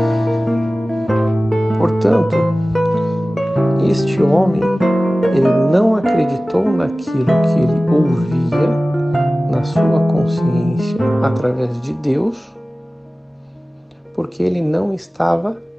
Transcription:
0.00 1.06 A#2 medium
0.00 0.46 A#3 medium
0.00 1.06 D4 medium
0.00 0.89 E4 medium
0.00 0.26 A#4 medium
0.27 1.06 A#4 medium
0.47 1.06 A#3 medium
0.89 1.10 E4 medium
1.08 3.55 A2 medium
1.08 1.69 A3 soft
1.08 3.54 E4 medium
1.08 3.54 G4 soft
1.08 1.25 C5 medium
1.52 2.12 A4 medium
1.70 2.93 A3 medium
2.13 2.32 B4 medium
2.32 3.53 E3 medium
2.32 2.48 C5 loud
2.75 3.36 B4 medium
2.94 3.53 A3 medium
3.37 4.60 C#5 loud
3.56 4.77 C#3 medium
3.56 4.16 G3 soft
3.56 4.78 E4 soft
3.56 3.97 G4 soft
3.99 4.77 G4 soft
4.17 4.79 G3 medium
4.62 4.73 B4 medium
4.80 6.01 F#3 medium
4.80 5.41 A#3 medium
4.80 6.02 E4 medium
4.80 5.22 F#4 medium
4.80 5.42 C5 loud
5.23 5.25 A#4 loud
5.23 6.05 C#5 medium
5.42 6.01 A#3 medium
5.42 6.05 D#5 loud
6.04 7.25 B3 medium
6.04 6.65 D4 soft
6.04 6.46 A4 soft
6.04 7.26 B4 soft
6.04 7.28 F5 loud
6.47 7.26 A4 soft
6.66 7.07 C4 medium
7.07 7.27 D4 medium
7.27 8.30 E3 medium
7.27 7.87 G#3 medium
7.27 7.67 G#4 medium
7.27 8.49 B4 medium
7.27 8.51 E5 loud
7.68 8.48 G#4 soft
7.87 8.30 F3 medium
8.31 8.51 E3 medium
8.52 9.54 D3 medium
8.52 9.73 D4 soft
8.52 8.93 F4 medium
8.52 9.74 C5 soft
8.52 9.13 D5 medium
8.94 9.73 F4 soft
9.13 9.55 C3 medium
9.13 9.75 F5 medium
9.55 9.75 D3 medium
9.75 10.96 E3 medium
9.75 10.37 G#3 medium
9.75 10.16 G#4 medium
9.75 10.98 B4 medium
9.75 10.99 E5 medium
10.17 10.96 G#4 soft
10.37 10.79 F3 medium
10.79 10.99 G#3 medium
10.99 11.36 A2 medium
10.99 11.37 A3 medium
10.99 11.37 C4 medium
10.99 11.37 G4 soft
10.99 11.39 C5 medium

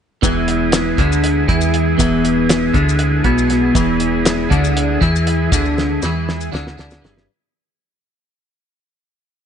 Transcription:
0.22 0.94 E1 loud
0.22 0.97 E2 loud
0.22 7.25 G#3 medium
0.22 7.25 B3 medium
0.22 7.25 E4 medium
0.22 7.25 G#4 medium
0.22 kick loud
0.22 closed hi-hat medium
0.22 maracas medium
0.48 closed hi-hat medium
0.48 maracas soft
0.72 snare loud
0.72 closed hi-hat loud
0.72 maracas medium
0.98 1.45 D2 medium
0.98 1.48 D3 medium
0.98 kick loud
0.98 closed hi-hat medium
0.98 maracas soft
1.12 maracas medium
1.24 closed hi-hat medium
1.48 1.96 E2 loud
1.48 1.98 E3 medium
1.48 kick medium
1.48 closed hi-hat medium
1.61 maracas medium
1.74 closed hi-hat medium
1.98 2.71 E1 medium
1.98 2.73 E2 loud
1.98 kick loud
1.98 closed hi-hat loud
1.98 maracas medium
2.25 closed hi-hat medium
2.25 maracas soft
2.49 snare loud
2.49 closed hi-hat loud
2.49 maracas loud
2.74 3.22 D2 loud
2.74 3.24 D3 loud
2.74 kick loud
2.74 closed hi-hat medium
2.74 maracas soft
2.89 maracas medium
2.99 closed hi-hat medium
3.24 3.72 B1 medium
3.24 3.74 B2 loud
3.24 kick loud
3.24 closed hi-hat medium
3.38 maracas medium
3.50 snare soft
3.50 closed hi-hat medium
3.75 4.47 E1 medium
3.75 4.50 E2 medium
3.75 kick loud
3.75 closed hi-hat medium
3.75 maracas medium
4.00 closed hi-hat medium
4.00 maracas soft
4.25 snare loud
4.25 closed hi-hat medium
4.25 maracas medium
4.50 4.98 D2 medium
4.50 5.00 D3 loud
4.50 kick loud
4.50 closed hi-hat medium
4.50 maracas soft
4.64 maracas medium
4.77 closed hi-hat medium
5.01 5.49 E2 medium
5.01 5.51 E3 loud
5.01 kick loud
5.01 snare soft
5.01 closed hi-hat medium
5.16 maracas medium
5.27 closed hi-hat medium
5.52 5.99 D2 loud
5.52 6.02 D3 loud
5.52 kick loud
5.52 closed hi-hat medium
5.52 maracas medium
5.65 maracas soft
5.78 snare medium
5.78 maracas soft
6.02 6.50 E2 medium
6.02 6.52 E3 loud
6.02 snare medium
6.02 maracas medium
6.29 snare medium
6.41 maracas medium
6.52 6.77 D2 loud
6.52 6.76 D3 loud
6.52 snare medium
6.52 maracas soft
6.67 snare medium
6.77 7.03 D2 medium
6.77 7.03 D3 medium
6.77 snare medium
6.77 maracas soft
6.91 snare medium
6.91 maracas medium
7.02 7.27 G2 medium
7.02 snare loud
7.02 maracas soft
7.18 snare medium

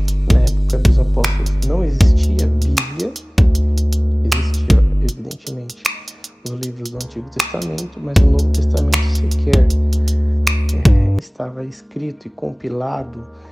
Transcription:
0.00 0.28 G1 loud
0.08 closed hi-hat medium
0.30 0.83 G1 medium
0.30 kick medium
0.30 closed hi-hat soft
0.47 closed hi-hat medium
0.70 closed hi-hat soft
0.85 1.97 G1 loud
0.85 kick medium
0.85 closed hi-hat medium
1.24 finger snap loud
1.24 closed hi-hat medium
1.46 closed hi-hat soft
1.62 closed hi-hat medium
2.01 2.75 D2 loud
2.01 kick loud
2.01 closed hi-hat medium
2.23 closed hi-hat medium
2.39 closed hi-hat medium
2.62 closed hi-hat soft
2.77 finger snap loud
2.77 closed hi-hat medium
3.00 closed hi-hat medium
3.16 closed hi-hat medium
3.38 4.66 D2 medium
3.38 kick medium
3.38 closed hi-hat soft
3.55 closed hi-hat medium
3.78 closed hi-hat soft
3.93 closed hi-hat medium
4.32 finger snap loud
4.32 closed hi-hat medium
4.54 closed hi-hat medium
4.70 5.09 G1 loud
4.70 kick loud
4.70 closed hi-hat medium
5.09 closed hi-hat medium
5.31 closed hi-hat soft
5.47 closed hi-hat medium
5.70 closed hi-hat soft
5.85 finger snap loud
5.85 closed hi-hat medium
6.08 closed hi-hat soft
6.24 closed hi-hat medium
6.46 closed hi-hat soft
6.63 closed hi-hat medium
6.86 closed hi-hat soft
7.01 closed hi-hat medium
7.39 finger snap loud
7.39 closed hi-hat medium
7.62 closed hi-hat medium
7.78 closed hi-hat medium
8.16 9.50 D2 loud
8.16 kick loud
8.16 closed hi-hat medium
8.39 closed hi-hat soft
8.54 closed hi-hat medium
8.77 closed hi-hat soft
8.93 finger snap loud
8.93 closed hi-hat medium
9.15 closed hi-hat medium
9.31 closed hi-hat medium
9.53 10.81 D2 medium
9.53 kick medium
9.53 closed hi-hat soft
9.70 closed hi-hat medium
9.93 closed hi-hat soft
10.08 closed hi-hat medium
10.47 finger snap loud
10.47 closed hi-hat medium
10.69 closed hi-hat medium
10.85 11.19 G2 loud
10.85 kick loud
10.85 closed hi-hat medium

